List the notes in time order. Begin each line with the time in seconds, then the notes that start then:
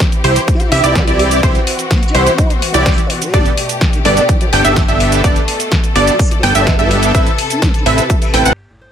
Already playing: E3 C4 G4
0.00 kick, snare, closed hi-hat, shaker
0.12 closed hi-hat, shaker
0.24 C2 E4 G4 C5, open hi-hat
0.36 closed hi-hat, shaker
0.48 kick, closed hi-hat, shaker
0.60 closed hi-hat, shaker
0.72 C2 E4 G4 E5, open hi-hat
0.84 C2 E4 G4 D5, closed hi-hat, shaker
0.95 kick, snare, closed hi-hat, shaker
1.07 C2 E4 G4 D5, closed hi-hat, shaker
1.19 open hi-hat
1.31 closed hi-hat, shaker
1.43 C2 E4 F#4 G4 C5, kick, closed hi-hat, shaker
1.55 closed hi-hat, shaker
1.67 open hi-hat
1.79 closed hi-hat, shaker
1.91 kick, snare, closed hi-hat, shaker
2.03 closed hi-hat, shaker
2.15 C2 E4 G4 C5, open hi-hat
2.27 closed hi-hat, shaker
2.38 kick, closed hi-hat, shaker
2.50 closed hi-hat, shaker
2.62 open hi-hat
2.74 C2 E4 G4 D5, closed hi-hat, shaker
2.86 kick, snare, closed hi-hat, shaker
2.98 closed hi-hat, shaker
3.10 open hi-hat
3.22 closed hi-hat, shaker
3.34 G1 B2 A3 B3 D4 G4 A4 D5, kick, closed hi-hat, shaker
3.46 closed hi-hat, shaker
3.57 open hi-hat
3.69 closed hi-hat, shaker
3.81 kick, snare, closed hi-hat, shaker
3.93 closed hi-hat, shaker
4.05 G1 B3 D4 G4 A4 D5, open hi-hat
4.17 closed hi-hat, shaker
4.29 kick, closed hi-hat, shaker
4.41 closed hi-hat, shaker
4.53 G1 B3 D4 G4 A4 G5, open hi-hat
4.65 G1 B3 D4 G4 A4 E5, closed hi-hat, shaker
4.76 kick, snare, closed hi-hat, shaker
4.88 G1 B3 D4 G4 A4 E5, closed hi-hat, shaker
5.00 open hi-hat
5.12 closed hi-hat, shaker
5.24 B3 D4 G4 A4 D5, kick, closed hi-hat, shaker
5.36 closed hi-hat, shaker
5.48 open hi-hat
5.60 closed hi-hat, shaker
5.72 kick, snare, closed hi-hat, shaker
5.84 closed hi-hat, shaker
5.96 G1 B3 D4 G4 A4 D5, open hi-hat
6.07 closed hi-hat, shaker
6.19 kick, closed hi-hat, shaker
6.31 closed hi-hat, shaker
6.43 G1 B3 D4 G4 A4 G5, open hi-hat
6.55 G1 B3 D4 G4 A4 E5, closed hi-hat, shaker
6.67 kick, snare, closed hi-hat, shaker
6.79 G1 B3 D4 G4 A4 E5, closed hi-hat, shaker
6.91 open hi-hat
7.03 closed hi-hat, shaker
7.15 C3 C4 E4 A4 B4 E5, kick, closed hi-hat, shaker
7.27 closed hi-hat, shaker
7.38 open hi-hat
7.50 closed hi-hat, shaker
7.62 kick, snare, closed hi-hat, shaker
7.74 closed hi-hat, shaker
7.86 A1 C4 E4 A4 B4 E5, open hi-hat
7.98 closed hi-hat, shaker
8.10 kick, closed hi-hat, shaker
8.22 closed hi-hat, shaker
8.34 A1 C4 E4 A4 B4 G5, open hi-hat
8.46 A1 C4 E4 A4 B4 F#5, closed hi-hat, shaker